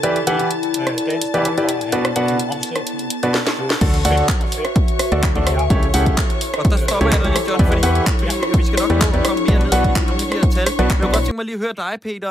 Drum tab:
CC |----------------|----------------|x---------------|----------------|
HH |xxxxxxxxxxxxxxxx|xxxxxxxxxxxx----|xxoxxxoxxxoxxxox|xxoxxxoxxxoxxxox|
CP |----------------|----------------|----x-------x---|----x-------x---|
SD |-------r--------|-r-----r----oo-o|-------r--r---r-|-------r--r---r-|
BD |----------------|----------------|o---o---o---o---|o--oo---o---o---|

CC |----------------|----------------|
HH |xxoxxxoxxxoxxxox|xxoxxxoxxxoxxxox|
CP |----x-------x---|----x-------x---|
SD |-------r--r---r-|-------r--r---r-|
BD |o---o---o---o---|o--oo---o---o---|